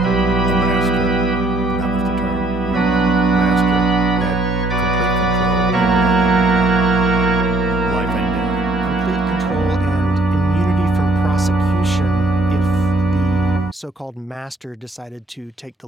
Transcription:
pipe organ
0.04 B1 B2 G3 B3 E4 G4 B4
1.36 G4
1.82 G3 B3 E4
2.75 B1 B2 F#3 B3 D4 F#4 B4
4.21 C#5
4.70 F#4 B4 D5
5.73 B1 B2 F#3 A#3 E4 F#4 A#4 C#5
7.43 A#4
8.08 A#3 C#4 F#4
9.49 B1 F#2 F#3 B3 D4

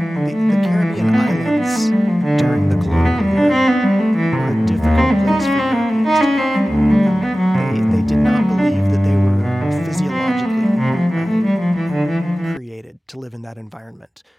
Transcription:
cello
0.00 E3
0.16 D3
0.33 A3
0.49 G3
0.66 F3
0.81 E3
0.97 A2
1.14 B3
1.30 E3
1.46 D4
1.60 B3
1.76 A3
1.92 G3
2.08 F3
2.24 D3
2.40 B2
2.56 G2
2.71 F2
2.88 E2
3.05 B3
3.21 G3
3.37 D4
3.51 C4
3.68 B3
3.83 G3
3.99 A3
4.16 E3
4.33 C3
4.49 A2
4.65 F#2
4.80 D#2
4.98 C4
5.13 G3
5.27 D#4
5.42 C#4
5.59 C4
5.74 A#3
5.90 A3
6.07 D#4
6.21 C#4
6.38 C4
6.55 G3
6.71 D2
6.90 G3
7.07 F#3
7.23 B3
7.37 F#3
7.54 C3
7.71 A2
7.88 F#2
8.07 D2
8.26 B3
8.42 F#3
8.59 D4
8.74 G2
9.44 B2
9.61 D3
9.78 E3
9.95 F#3
10.12 C4
10.28 B3
10.45 A3
10.63 G3
10.79 C3
10.97 F3
11.12 E3
11.28 A3
11.45 G3
11.60 F3
11.76 E3
11.92 D3
12.09 E3
12.24 F3
12.41 E3

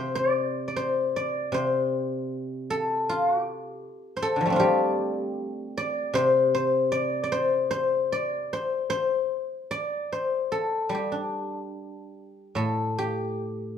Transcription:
guzheng
Already playing: C3 G3 C5
0.15 D5
0.68 D5
0.76 C5
1.16 D5
1.52 C3 C5
2.70 A4
3.09 F4
3.28 F#4
3.40 G4
4.17 C5
4.22 A4
4.36 D3
4.41 F3
4.46 G3 A3
4.50 C4 D4
4.56 G3 F4 G4
5.78 D5
6.14 C3 C5
6.55 C5
6.92 D5
7.24 D5
7.32 C5
7.71 C5
8.12 D5
8.53 C5
8.90 C5
9.71 D5
10.12 C5
10.52 A4
10.89 G3
10.95 G4
11.12 D4
12.55 A2 A4
12.98 G4

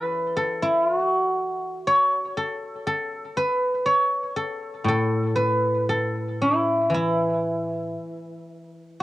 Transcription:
guzheng
Already playing: E3 B4 C#5 E5
0.37 A4
0.62 E4
0.84 F4
0.98 F#4
1.87 C#5
2.37 A4
2.87 A4
3.37 B4
3.86 C#5
4.36 A4
4.84 A2
4.88 A4
5.36 B4
5.89 A4
6.42 E4
6.90 E3
6.94 E4

